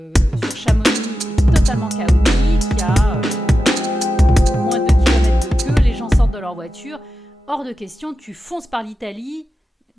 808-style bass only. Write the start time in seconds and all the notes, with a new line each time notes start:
0.15 F1
1.38 C2
1.56 F1
2.09 C2
2.26 F1
2.96 F1
4.19 C2
4.36 F1
4.89 C2
5.24 A#1
5.77 F1
6.12 F1